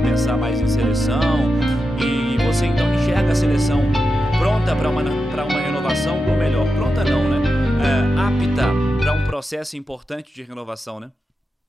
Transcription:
Already playing: clean electric guitar C3 A#3 D#4 G4, string section A#3, lead electric guitar D#4 D#5
0.03 fingered electric bass A#1, clean electric guitar A#2, string section C3 C4, grand piano A#3 C4 C5
0.43 clean electric guitar A#4
0.62 fingered electric bass G#1
0.81 grand piano A#3 C4 C5, clean electric guitar C4
1.01 clean electric guitar D4
1.20 fingered electric bass A#1, lead electric guitar D4 D5, clean electric guitar A#4
1.40 clean electric guitar D4
1.59 clean electric guitar A#2, grand piano A#3 D4 C5, lead electric guitar C4 C5
1.79 clean electric guitar D4
1.98 lead electric guitar A#3 A#4, clean electric guitar A#4
2.18 clean electric guitar D4
2.37 fingered electric bass G#1, grand piano A#3 D4 C5, clean electric guitar C4, lead electric guitar F4 F5
2.57 clean electric guitar D4
2.76 fingered electric bass A#1, lead electric guitar D4 D5, clean electric guitar A#4
2.96 clean electric guitar D4
3.15 fingered electric bass A1, clean electric guitar A2, grand piano A2 F#3 D4 C5, string section F#3
3.34 clean electric guitar F#4
3.54 clean electric guitar A4
3.74 fingered electric bass G1, clean electric guitar F#4
3.93 grand piano F#3 D4 C5, clean electric guitar C4, lead electric guitar A4 A5
4.13 clean electric guitar F#4
4.32 fingered electric bass A1, lead electric guitar F#4 F#5, clean electric guitar A4
4.52 clean electric guitar F#4
4.71 clean electric guitar A2, grand piano F#3 D4 C5
4.91 clean electric guitar F#4
5.10 clean electric guitar A4
5.30 clean electric guitar F#4
5.49 grand piano D3 F#3 C5, clean electric guitar C4, lead electric guitar F#4 F#5
5.68 clean electric guitar F#4
5.88 fingered electric bass D2, lead electric guitar D#4 D#5, clean electric guitar A4
6.08 clean electric guitar F#4
6.26 fingered electric bass G1, clean electric guitar G2, grand piano G2 G3 D#4 C5, string section D#3 G3
6.47 clean electric guitar D#4
6.66 clean electric guitar G4
6.85 fingered electric bass F1, clean electric guitar D#4
7.04 grand piano G3 D4 C5, clean electric guitar C4, lead electric guitar D4 D5
7.11 grand piano D#3
7.24 clean electric guitar D#4
7.44 fingered electric bass G1, lead electric guitar C4 C5, clean electric guitar G4
7.63 lead electric guitar A#3 A#4, clean electric guitar D#4
7.82 fingered electric bass G1, clean electric guitar G2, string section D3 B3, grand piano G3 D4 B4, lead electric guitar B3 B4
8.02 clean electric guitar D4
8.22 clean electric guitar G4
8.41 clean electric guitar D4
8.60 fingered electric bass B1, grand piano G3 D4 B4, clean electric guitar B3, lead electric guitar G4
8.80 clean electric guitar D4
8.99 fingered electric bass G1, clean electric guitar G4, lead electric guitar B4
9.18 clean electric guitar D4

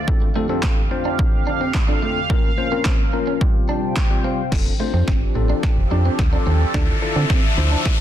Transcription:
Already playing: analog synth pad D3 A3
0.08 analog synth pad F2 G4 F5, tine electric piano C4 D4 F4 A4, kick
0.22 muted clean electric guitar stroke
0.35 clean electric guitar A3, tine electric piano C4 D4 F4 A4
0.49 tine electric piano C4 D4 F4 A4, clean electric guitar C4
0.63 clean electric guitar C4, kick, snare, clap
0.91 tine electric piano C4 D4 F4 C5, muted clean electric guitar stroke
1.05 clean electric guitar D4
1.19 muted clean electric guitar stroke, kick
1.47 clean electric guitar D4
1.61 clean electric guitar C4
1.74 muted clean electric guitar stroke, kick, snare, clap
1.88 tine electric piano C4 D4 F4 A4, clean electric guitar D4
2.02 clean electric guitar A3
2.30 analog synth pad A#2 F3 C#4 A#4, tine electric piano A#3 C#4 F4 A#4, clean electric guitar A#3, kick
2.57 tine electric piano A#3 C#4 F4 C5, muted clean electric guitar stroke
2.71 tine electric piano A#3 C#4 F4 A#4, clean electric guitar C4
2.85 clean electric guitar C4, kick, snare, clap
3.13 tine electric piano A#3 C#4 F4 A#4, muted clean electric guitar stroke
3.27 clean electric guitar C#4
3.41 analog synth pad C3 G3 F4 C5 G5, tine electric piano G3 C4 F4 G4, kick
3.69 clean electric guitar D4, tine electric piano A5
3.96 tine electric piano G5, kick, snare, clap
4.10 tine electric piano G3 C4 F4 G4
4.24 clean electric guitar C4, tine electric piano F5
4.52 fm bass F1, analog synth pad F3 C4 D4 G4 A4, tine electric piano C4 D4 F4 A4, kick, snare, crash, riser
4.66 muted clean electric guitar stroke
4.80 clean electric guitar A3, tine electric piano C4 D4 F4 C5
4.94 fm bass F2, clean electric guitar C4
5.08 fm bass G1, clean electric guitar C4, kick, snare
5.35 fm bass A1, tine electric piano C4 D4 F4 A4, muted clean electric guitar stroke
5.50 clean electric guitar D4
5.63 muted clean electric guitar stroke, kick, snare
5.77 fm bass F1
5.91 fm bass F2, tine electric piano C4 D4 F4 G4, clean electric guitar D4
6.05 clean electric guitar C4
6.19 fm bass D2, muted clean electric guitar stroke, kick, snare
6.33 tine electric piano C4 D4 F4 A4, clean electric guitar D4
6.47 fm bass D#2, clean electric guitar C4
6.74 fm bass D2, analog synth pad D3 F3 D4 E5, tine electric piano D4 E4 F4 A4, clean electric guitar D4, kick, snare
7.02 tine electric piano D4 E4 F4 A4, muted clean electric guitar stroke
7.16 fm bass D3, clean electric guitar C4
7.30 clean electric guitar C4, kick, snare
7.57 fm bass D2, tine electric piano D4 E4 F4 C5, muted clean electric guitar stroke
7.72 clean electric guitar D4
7.85 kick, snare

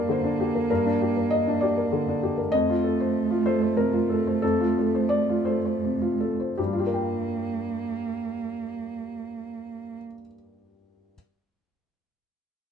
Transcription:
Already playing: felt piano G2 D4 G4 A#4 D5 F5, cello A#3
0.09 felt piano D3 C5
0.24 felt piano D4
0.40 felt piano G4
0.55 felt piano A#4
0.70 felt piano G2 A#4
0.86 felt piano D4
1.01 felt piano G4
1.17 felt piano A#4
1.30 felt piano D#5
1.47 felt piano D4
1.61 felt piano G4 D5
1.77 felt piano A#4
1.92 felt piano D3
2.08 felt piano D4
2.23 felt piano G4
2.37 felt piano A#4
2.52 felt piano F2 D#5, cello A3
2.70 felt piano F4
2.84 felt piano A4
3.00 felt piano C5
3.30 felt piano F4
3.46 felt piano A4 C5
3.62 felt piano C5
3.77 felt piano C3 A#4
3.93 felt piano F4
4.10 felt piano A4
4.27 felt piano C5
4.42 felt piano F2 A4
4.60 felt piano F4
4.78 felt piano A4
4.95 felt piano C5
5.09 felt piano D5
5.29 felt piano F4
5.45 felt piano A4 C5
5.65 felt piano C5
5.84 felt piano C3
6.02 felt piano F4
6.20 felt piano A4
6.40 felt piano C5
6.57 felt piano G2 G4, cello A#3
6.66 felt piano G3
6.73 felt piano F4
6.79 felt piano G4
6.86 felt piano A#4
6.94 felt piano G5

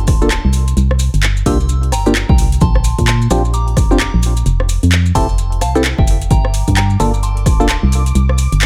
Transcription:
Already playing: impact
0.07 fm bass D1, kick, cross-stick, open hi-hat, maracas
0.22 synth stab A#3 D4 F4 A4, maracas
0.30 synth bell A5 C6, clap, closed hi-hat, maracas
0.45 fm bass C2
0.53 open hi-hat, maracas
0.68 closed hi-hat, maracas
0.77 fm bass C2, closed hi-hat, maracas
0.91 cross-stick
0.99 open hi-hat, maracas
1.14 fm bass G1, closed hi-hat, maracas
1.23 clap, closed hi-hat, maracas
1.37 maracas
1.46 fm bass C2, synth stab A#3 D4 F4 G4, synth bell C6 E6, kick, open hi-hat, maracas
1.60 maracas
1.69 closed hi-hat, maracas
1.83 closed hi-hat
1.92 fm bass G1, synth bell G5 A#5, cross-stick, open hi-hat, maracas
2.06 synth stab A#3 D4 F4 G4, closed hi-hat, maracas
2.15 clap, closed hi-hat, maracas
2.29 fm bass C2, synth bell G5 A#5, kick
2.38 open hi-hat, maracas
2.52 closed hi-hat, maracas
2.61 fm bass A#1, synth bell A5 C6, kick, closed hi-hat, maracas
2.75 cross-stick
2.84 open hi-hat, maracas
2.98 fm bass A#2, kick, closed hi-hat, maracas
3.07 synth bell A5 C6, clap, closed hi-hat, maracas
3.22 maracas
3.31 fm bass A#1, synth stab C4 D4 F4 G4, cross-stick, open hi-hat, maracas
3.45 maracas
3.54 synth bell A#5 D6, closed hi-hat, maracas
3.68 closed hi-hat
3.77 fm bass F1, kick, cross-stick, open hi-hat, maracas
3.91 synth stab C4 D4 F4 G4, maracas
4.00 synth bell A#5 D6, clap, closed hi-hat, maracas
4.14 fm bass A#1
4.23 open hi-hat, maracas
4.37 closed hi-hat, maracas
4.46 fm bass F1, closed hi-hat, maracas
4.60 cross-stick
4.69 open hi-hat, maracas
4.83 fm bass F2, closed hi-hat, maracas
4.91 clap, closed hi-hat, maracas
5.06 maracas
5.15 fm bass F1, synth stab C4 E4 G4 A4, synth bell A5 C6, kick, open hi-hat, maracas
5.29 maracas
5.38 closed hi-hat, maracas
5.52 closed hi-hat
5.61 fm bass C2, synth bell F5 A5, cross-stick, open hi-hat, maracas
5.75 synth stab C4 E4 G4 A4, closed hi-hat, maracas
5.84 clap, closed hi-hat, maracas
5.98 fm bass F1, synth bell E5 G5, kick
6.07 open hi-hat, maracas
6.22 closed hi-hat, maracas
6.30 fm bass G1, synth bell G5 A#5, string machine D6, kick, closed hi-hat, maracas
6.45 cross-stick
6.54 open hi-hat, maracas
6.67 fm bass G2, kick, closed hi-hat, maracas
6.77 synth bell G5 A#5, clap, closed hi-hat, maracas
6.90 maracas
7.00 fm bass G1, synth stab A#3 D4 F4 A4, cross-stick, open hi-hat, maracas
7.14 maracas
7.23 synth bell A5 C6, closed hi-hat, maracas
7.37 closed hi-hat
7.46 fm bass D1, kick, cross-stick, open hi-hat, maracas
7.60 synth stab A#3 D4 F4 A4, maracas
7.69 synth bell A5 C6, clap, closed hi-hat, maracas
7.83 fm bass C2
7.92 open hi-hat, maracas
8.06 closed hi-hat, maracas
8.15 fm bass C2, closed hi-hat, maracas
8.29 cross-stick
8.38 open hi-hat, maracas
8.52 fm bass G1, closed hi-hat, maracas
8.60 clap, closed hi-hat, maracas

